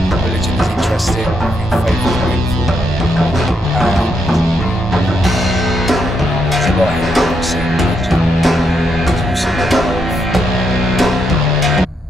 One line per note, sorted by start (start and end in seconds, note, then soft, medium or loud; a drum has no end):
0.00 0.11 F#2 loud
0.11 0.56 B0 loud
0.11 0.59 B1 loud
0.11 kick loud
0.11 floor tom medium
0.59 1.04 A1 loud
0.59 1.06 A2 loud
0.59 kick loud
0.59 floor tom loud
0.77 snare medium
1.08 1.84 A1 medium
1.08 1.87 A2 loud
1.08 kick loud
1.24 floor tom medium
1.40 mid tom medium
1.71 floor tom medium
1.71 mid tom medium
1.87 2.64 B1 medium
1.87 2.67 B2 loud
1.87 kick loud
2.04 snare medium
2.04 mid tom medium
2.20 floor tom medium
2.68 2.98 D1 medium
2.68 2.99 D2 loud
2.68 kick medium
2.68 floor tom medium
3.00 3.30 E1 medium
3.00 3.31 E2 loud
3.00 kick loud
3.16 floor tom medium
3.32 3.47 B0 loud
3.32 3.47 B1 loud
3.32 snare medium
3.48 3.63 A1 medium
3.48 3.63 A2 medium
3.48 kick loud
3.63 3.79 D1 medium
3.63 3.79 D2 loud
3.80 3.95 B0 medium
3.80 3.95 B1 loud
3.80 floor tom medium
3.80 mid tom medium
3.96 4.11 A1 loud
3.96 4.11 A2 medium
3.96 kick loud
3.96 mid tom medium
4.11 4.26 B0 medium
4.11 4.27 B1 loud
4.27 4.58 E1 medium
4.27 4.59 E2 medium
4.27 floor tom medium
4.27 mid tom medium
4.59 4.89 A1 loud
4.59 4.90 A2 loud
4.59 high tom medium
4.91 5.21 F#1 loud
4.91 5.22 F#2 medium
4.91 mid tom medium
5.07 floor tom medium
5.23 6.16 B0 medium
5.23 6.18 B1 loud
5.23 kick loud
5.23 crash loud
5.88 snare loud
5.88 ride bell medium
6.19 6.64 D1 medium
6.19 6.66 D2 loud
6.19 kick medium
6.51 ride bell medium
6.67 6.82 F#1 loud
6.67 6.82 F#2 loud
6.67 kick loud
6.83 7.75 E1 medium
6.83 7.78 E2 loud
7.01 snare soft
7.15 snare loud
7.15 ride bell medium
7.79 7.94 F1 loud
7.79 7.94 F2 loud
7.79 kick loud
7.79 ride bell medium
7.95 8.10 B0 medium
7.95 8.11 B1 medium
8.11 9.19 E1 medium
8.11 9.22 E2 loud
8.11 kick loud
8.43 snare loud
8.43 ride bell medium
9.07 kick loud
9.07 ride bell medium
9.22 9.52 B0 medium
9.22 9.48 B1 medium
9.41 snare soft
9.54 9.69 B0 medium
9.54 9.69 B1 medium
9.54 snare soft
9.70 10.30 A1 loud
9.70 10.33 A2 loud
9.70 snare loud
9.70 ride bell medium
10.34 11.26 B0 loud
10.34 11.29 B1 loud
10.34 kick loud
10.34 ride bell medium
10.98 snare loud
10.98 ride bell medium
11.30 11.74 D1 medium
11.30 11.77 D2 loud
11.30 kick loud
11.62 ride bell medium
11.78 11.85 F#1 loud
11.78 11.85 F#2 loud
11.78 kick loud